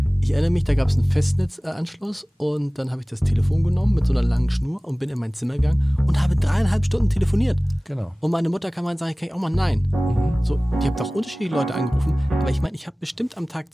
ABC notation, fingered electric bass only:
X:1
M:4/4
L:1/16
Q:"Swing 16ths" 1/4=76
K:F#
V:1 name="Fingered electric bass" clef=bass
F,,,3 G,,, F,,,3 z8 z | F,,,3 B,,, A,,,3 z4 z C,,2 C,,2 | F,,,3 G,,, F,,,3 z8 z | F,,,3 B,,, A,,,3 z4 z C,,2 C,,2 |]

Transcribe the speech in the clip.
Ich erinnere mich, da gab es einen Festnetzanschluss und dann habe ich das Telefon genommen mit so einer langen Schnur und bin in mein Zimmer gegangen und habe dreieinhalb Stunden telefoniert. Genau. Und meine Mutter kann mal sagen, kann ich auch mal nein. Mhm. So, ich habe doch unterschiedliche Leute angerufen, aber ich meine, ich habe bestimmt am Tag